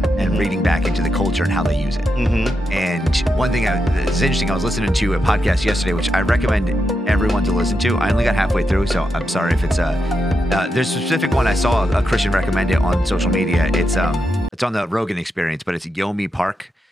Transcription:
<<
  \new Staff \with { instrumentName = "Clean electric guitar" } { \time 4/4 \key g \minor \tempo 4 = 149 r1 | r1 | r1 | r1 |
r1 | r1 | r1 | f'8 f''8 a''4 f''4 f'4 |
a''8 f'4 a''8 f'8 f''8 a''4 | }
  \new Staff \with { instrumentName = "Synth pluck" } { \time 4/4 \key g \minor c''4 bes'2 r4 | d''4 c''2 r4 | ees''4 f''4 r2 | bes'4 a'2 r4 |
c''4 bes'2 r4 | d''4 c''2 r4 | ees''4 f''4 r2 | bes'4 a'2 r4 |
c''4 bes'2 r4 | }
  \new Staff \with { instrumentName = "Synth texture" } { \time 4/4 \key g \minor <bes f' a''>1 | <ees' a' g''>1~ | <ees' a' g''>1 | <bes f' a''>1~ |
<bes f' a''>1 | <ees' a' g''>1~ | <ees' a' g''>1 | <bes f' a''>1~ |
<bes f' a''>1 | }
  \new Staff \with { instrumentName = "Ambient pad" } { \time 4/4 \key g \minor <g bes d' f' a''>1 | <f c' ees' g'>1~ | <f c' ees' g'>1 | <g bes d' f' a''>1~ |
<g bes d' f' a''>1 | <f c' ees' g'>1~ | <f c' ees' g'>1 | <g bes d' f' a''>1~ |
<g bes d' f' a''>1 | }
  \new Staff \with { instrumentName = "808-style bass" } { \clef bass \time 4/4 \key g \minor g,,4 r8 g,,4.~ g,,16 g,16. g,,16. | f,,4 f,,8 f,,4~ f,,16 r8. f,,8 | f,,4. f,,4~ f,,16 ees,,4~ ees,,16 | g,,4 g,,8 g,,2 g,,8 |
g,,4 r8 g,,4.~ g,,16 g,16. g,,16. | f,,4 f,,8 f,,4~ f,,16 r8. f,,8 | f,,4. f,,8 r2 | g,,4 g,,8 g,,2 g,,8 |
g,,4 r8 g,,4.~ g,,16 g,16. g,,16. | }
  \new DrumStaff \with { instrumentName = "Drums" } \drummode { \time 4/4 <hh bd>4 hh8 bd8 <hh sn>8 hh16 ss16 hh8 hh8 | <hh bd>4 hh8 bd8 <hh sn>8 hh16 ss16 hh8 <hh bd>8 | <hh bd>4 hh8 bd8 <hh sn>8 hh8 hh8 hh8 | <hh bd>4 hh8 bd8 <hh sn>8 hh16 ss16 hh8 <hh bd>8 |
<hh bd>4 hh8 bd8 <hh sn>8 hh16 ss16 hh8 hh8 | <hh bd>4 hh8 bd8 <hh sn>8 hh16 ss16 hh8 <hh bd>8 | <hh bd>4 hh8 bd8 <hh sn>8 hh8 hh8 hh8 | <cymc hh bd>4 hh8 bd8 <hh sn>8 hh16 ss16 hh8 <hh bd>8 |
<hh bd>4 hh8 bd8 <hh sn>8 hh16 ss16 hh8 hh8 | }
>>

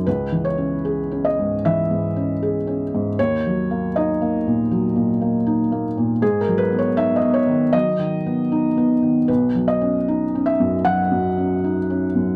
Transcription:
<<
  \new Staff \with { instrumentName = "Felt piano" } { \time 4/4 \key gis \minor \tempo 4 = 78 b'8 cis''4 dis''8 e''2 | cis''4 dis''2~ dis''8 r8 | gis'16 ais'16 b'16 cis''16 e''16 dis''16 cis''8 dis''2 | b'8 dis''4 e''8 fis''2 | }
  \new Staff \with { instrumentName = "Felt piano" } { \clef bass \time 4/4 \key gis \minor \tuplet 3/2 { cis,8 e8 cis'8 gis'8 cis'8 gis,8 e8 gis,8 cis'8 gis'8 cis'8 gis,8 } | \tuplet 3/2 { dis,8 fis8 ais8 dis'8 ais8 ais,8 fis8 ais,8 ais8 dis'8 ais8 ais,8 } | \tuplet 3/2 { gis,8 fis8 b8 dis'8 b8 dis8 fis8 dis8 b8 dis'8 b8 dis8 } | \tuplet 3/2 { b,,8 fis8 cis'8 dis'8 cis'8 fis,8 fis8 fis,8 cis'8 dis'8 cis'8 fis,8 } | }
>>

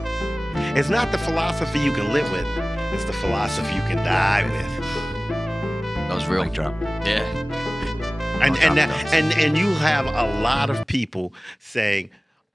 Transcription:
<<
  \new Staff \with { instrumentName = "Trumpet" } { \time 4/4 \key a \minor \tempo 4 = 177 c''4 b'8 a'4 g'4. | a'4 c''4 b'4 b'8 d''8 | c''4 b'4 a'8 g'4 a'8~ | a'4 c''8 c''8 b'4 b'8 d''8 |
c''4 b'4 a'8 r4. | a'8 b'8 c''8 c''8 b'4 b'8 d''8 | c''4 b'8 a'4 g'4. | a'4 c''4 b'4 b'8 d''8 | }
  \new Staff \with { instrumentName = "Grand piano" } { \time 4/4 \key a \minor r8 <g g' a'>4 <f f' f''>8 <a a' d''>8 <a a' d''>4 <e e' e''>8 | <e e' e''>4 <a a' c''>4 <e e' e''>8 <gis gis' b'>4 <e e' e''>8~ | <e e' e''>8 <g g' a'>4 <f f' f''>8 <a a' d''>8 <a a' d''>4 <e e' e''>8 | <e e' e''>4 <a a' c''>4 <e e' e''>8 <gis gis' b'>4 <e e' e''>8~ |
<e e' e''>8 <g g' a'>4 <f f' f''>8 <a a' d''>8 <a a' d''>4 <e e' e''>8 | <e e' e''>4 <a a' c''>4 <e e' e''>8 <gis gis' b'>4 <e e' e''>8~ | <e e' e''>8 <g g' a'>4 <f f' f''>8 <a a' d''>8 <a a' d''>4 <e e' e''>8 | <e e' e''>4 <a a' c''>4 <e e' e''>8 <gis gis' b'>4 <e e' e''>8 | }
  \new Staff \with { instrumentName = "Upright bass" } { \clef bass \time 4/4 \key a \minor a,,4. d,4. a,,4~ | a,,4. e,,4. a,,4~ | a,,4. d,4. a,,4~ | a,,4. e,,4. a,,4~ |
a,,4. d,4. a,,4~ | a,,4. e,,4. a,,4~ | a,,4. d,4. a,,4~ | a,,4. e,,4. a,,4 | }
>>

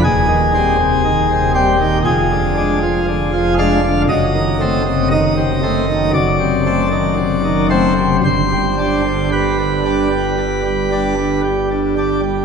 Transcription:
<<
  \new Staff \with { instrumentName = "Pipe organ" } { \time 4/4 \key g \phrygian \tempo 4 = 58 aes'4. g'8 aes'4. f''8 | dis''4 dis''4 d''4. c''8 | c''4 b'2 r4 | }
  \new Staff \with { instrumentName = "Pipe organ" } { \clef bass \time 4/4 \key g \phrygian << { ees,16 ees16 <g c'>16 c16 ees16 c16 <g c'>16 ees16 f,16 d16 <aes d'>16 f16 d16 f16 <aes d'>16 d16 | fis,16 dis16 <a c'>16 c16 dis16 c16 <a c'>16 dis16 fis,16 c16 <a c'>16 dis16 c16 dis16 <a c'>16 c16 | g,16 g16 <g d'>16 d16 g16 d16 <g d'>16 g16 d16 g16 <g d'>16 d16 g16 d16 <g d'>16 g16 | } \\ { ees,,2 f,,2 | fis,,2 fis,,2 | g,,1 | } >> }
>>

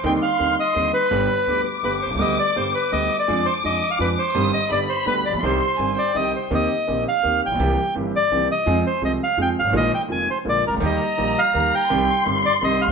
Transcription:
<<
  \new Staff \with { instrumentName = "Violin section" } { \time 3/4 \key c \minor \tempo 4 = 168 c'''2. | b''4 d'''2~ | d'''2. | d'''2. |
ees'''4 b''2 | c'''4 aes''8 g''8 g''4 | \key ees \major r2. | r2. |
r2. | r2. | bes''2. | c'''2. | }
  \new Staff \with { instrumentName = "Bandoneon" } { \time 3/4 \key c \minor g''8 f''4 ees''4 b'8~ | b'4. r8 b'8 c''8 | ees''8 d''8 c''8 b'8 ees''8. d''16~ | d''8 c''8 ees''8. f''16 b'8 c''8~ |
c''8 ees''8 d''8 c''8 b'8 d''8 | c''4. d''8 ees''8 c''8 | \key ees \major ees''4. f''4 g''8~ | g''4 r8 d''4 ees''8~ |
ees''8 c''8 ees''8 f''8 g''8 f''8 | ees''8 g''8 aes''8 c''8 d''8 bes'8 | ees''4. f''4 g''8~ | g''4 r8 d''8 ees''8 f''8 | }
  \new Staff \with { instrumentName = "Grand piano" } { \clef bass \time 3/4 \key c \minor <ees, d ees g c' ees'>8 r8 <ees, d ees g c' ees'>8 r8 <ees, d ees g c' ees'>8 r8 | <g,, g, d g b g'>8 r8 <d, d g b g'>8 r8 <g,, g, d g b g'>8 r32 b,,32 c,32 des,32 | <d, d g b g'>8 r8 <g,, g, d g b g'>8 r8 <d, d g b g'>8 r8 | <f, f aes d' aes'>8 r8 <f, f aes d' aes'>8 r8 <f, f aes d' aes'>8 r8 |
<g,, g, ees g c' g'>8 r8 <g,, g, d g b g'>8 r8 <d, d g b g'>8 r32 a,,32 bes,,32 b,,32 | <c, c ees g c' g'>8 r8 <g,, g, ees g c' g'>8 r8 <c, c ees g c' g'>8 r8 | \key ees \major <ees, ees bes c' g'>8 r8 <bes,, bes, ees bes c' g'>8 r8 <ees, ees bes c' g'>8 r32 a,,32 bes,,32 ces,32 | <c, c e bes c' g'>8 r8 <g,, g, e bes c' g'>8 r8 <c, c e bes c' g'>8 r8 |
<f, f aes c' aes'>8 r8 <c, c f aes c' aes'>8 r8 <f, f aes c' aes'>8 r32 g,,32 aes,,32 a,,32 | <bes,, bes, ees aes bes f'>8 r8 <f,, f, ees aes bes f'>8 r8 <bes,, bes, d aes bes f'>8 r32 c,32 des,32 d,32 | <ees, ees g bes g'>8 r8 <bes,, bes, ees g bes g'>8 r8 <ees, ees g bes g'>8 r8 | <c, c ees g c' g'>8 r8 <g,, g, ees g c' g'>8 r8 <c, c ees g c' g'>8 r32 d,32 r16 | }
  \new Staff \with { instrumentName = "Upright bass" } { \clef bass \time 3/4 \key c \minor ees,16. r8 r32 ees,16. r8 r32 ees,16. r8 r32 | g,,16. r8 r32 d,16. r8 r32 g,,16. r16 b,,32 c,32 des,32 | d,16. r8 r32 g,,16. r8 r32 d,16. r8 r32 | f,16. r8 r32 f,16. r8 r32 f,16. r8 r32 |
g,,16. r8 r32 g,,16. r8 r32 d,16. r16 a,,32 bes,,32 b,,32 | c,16. r8 r32 g,,16. r8 r32 c,16. r8 r32 | \key ees \major ees,16. r8 r32 bes,,16. r8 r32 ees,16. r16 a,,32 bes,,32 ces,32 | c,16. r8 r32 g,,16. r8 r32 c,16. r8 r32 |
f,16. r8 r32 c,16. r8 r32 f,16. r16 g,,32 aes,,32 a,,32 | bes,,16. r8 r32 f,,16. r8 r32 bes,,16. r16 c,32 des,32 d,32 | ees,16. r8 r32 bes,,16. r8 r32 ees,16. r8 r32 | c,16. r8 r32 g,,16. r8 r32 c,16. r16 d,32 ees,32 r32 | }
>>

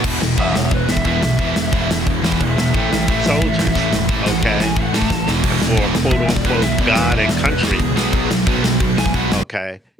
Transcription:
<<
  \new Staff \with { instrumentName = "Lead electric guitar" } { \time 4/4 \key a \lydian \tempo 4 = 178 r4 e''8 cis''8 b'8 e''8 e''4~ | e''2 r4 <gis' e''>8 <gis' e''>8 | <e'' g''>8 <e'' g''>8 e''2. | r8 fis''4 gis''8 fis''8 a''4 r8 |
r2 e''8 d''8 b'8 e''8 | d''8 b'8 e''8 d''8 b'8 gis'4.~ | gis'8 r2 gis''8 fis''8 gis''8 | }
  \new Staff \with { instrumentName = "Distorted electric guitar" } { \clef bass \time 4/4 \key a \lydian <e, b, e>8 <e, b,>8 <e, b, e>8 <e, b,>8 <e, b,>8 <e, b,>8 <e, b, e>8 <e, b,>8 | <e, b, e>8 <e, b,>8 <e, b, e>8 <e, b,>8 <e, b,>8 <e, b, e>8 <e, b,>8 <e, b,>8 | <a, e a>8 <a, e>8 <a, e a>8 <a, e>8 <a, e>8 <a, e>8 <a, e a>8 <a, e>8 | <a, e a>8 <a, e>8 <a, e a>8 <a, e>8 <a, e>8 <a, e a>8 <a, e>8 <e, b, e>8 |
<e, b, e>8 <e, b,>8 <e, b, e>8 <e, b,>8 <e, b,>8 <e, b,>8 <e, b, e>8 <e, b,>8 | <e, b, e>8 <e, b,>8 <e, b, e>8 <e, b,>8 <e, b,>8 <e, b, e>8 <e, b,>8 <b, fis b>8 | <b, fis b>8 <b, fis>8 <b, fis b>8 <b, fis>8 <b, fis>8 <b, fis>8 <b, fis b>8 <b, fis>8 | }
  \new Staff \with { instrumentName = "Overdriven electric guitar" } { \clef bass \time 4/4 \key a \lydian <e, b, e>8 <e, b,>8 <e, b, e>8 <e, b,>8 <e, b,>8 <e, b,>8 <e, b, e>8 <e, b,>8 | <e, b, e>8 <e, b,>8 <e, b, e>8 <e, b,>8 <e, b,>8 <e, b, e>8 <e, b,>8 <e, b,>8 | <a, e a>8 <a, e>8 <a, e a>8 <a, e>8 <a, e>8 <a, e>8 <a, e a>8 <a, e>8 | <a, e a>8 <a, e>8 <a, e a>8 <a, e>8 <a, e>8 <a, e a>8 <a, e>8 <e, b, e>8 |
<e, b, e>8 <e, b,>8 <e, b, e>8 <e, b,>8 <e, b,>8 <e, b,>8 <e, b, e>8 <e, b,>8 | <e, b, e>8 <e, b,>8 <e, b, e>8 <e, b,>8 <e, b,>8 <e, b, e>8 <e, b,>8 <b, fis b>8 | <b, fis b>8 <b, fis>8 <b, fis b>8 <b, fis>8 <b, fis>8 <b, fis>8 <b, fis b>8 <b, fis>8 | }
  \new Staff \with { instrumentName = "Overdriven electric guitar" } { \clef bass \time 4/4 \key a \lydian <e, b, e>2 <e, b, e>2 | <e, b, e>2 <e, b, e>2 | <a, e a>2 <a, e a>2 | <a, e a>2 <a, e a>4. <e, b, e>8~ |
<e, b, e>4. <e, b, e>2 <e, b, e>8~ | <e, b, e>4. <e, b, e>2 <b, fis b>8~ | <b, fis b>4. <b, fis b>2 <b, fis b>8 | }
  \new Staff \with { instrumentName = "Picked electric bass" } { \clef bass \time 4/4 \key a \lydian e,,8 e,,8 e,,8 e,,8 e,,8 e,,8 e,,8 b,,8 | e,,8 e,,8 e,,4 e,,8 e,8 e,,8 e,,8 | a,,8 a,,8 a,,8 a,,8 a,,8 a,,8 a,,8 e,,8 | a,,8 a,,8 a,,4 a,,8 a,8 a,,8 e,,8 |
e,,8 e,,8 e,,8 e,,8 e,,8 e,,8 e,,8 b,,8 | e,,8 e,,8 e,,4 e,,8 e,8 cis,8 b,,8 | b,,8 b,,8 b,,8 b,,8 b,,8 b,,8 b,,8 fis,,8 | }
  \new DrumStaff \with { instrumentName = "Drums" } \drummode { \time 4/4 <cymc bd>8 sn8 <cymc bd>8 sn8 <cymc bd>8 sn16 bd16 <cymc bd>8 sn8 | <cymc bd>8 sn8 <cymc bd>8 sn8 <cymc bd>8 sn16 bd16 <cymc bd>8 sn8 | <cymc bd>8 sn8 <cymc bd>8 sn8 <cymc bd>8 sn16 bd16 <cymc bd>8 sn8 | <cymc bd>8 sn8 <cymc bd>8 sn8 <cymc bd>8 sn16 bd16 <bd sn>8 sn8 |
<cymc bd>8 sn8 <cymc bd>8 sn8 <cymc bd>8 sn16 bd16 <cymc bd>8 sn8 | <cymc bd>8 sn8 <cymc bd>8 sn8 <cymc bd>8 sn16 bd16 <cymc bd>8 sn8 | <cymc bd>8 sn8 <cymc bd>8 sn8 <cymc bd>8 sn16 bd16 <cymc bd>8 sn8 | }
>>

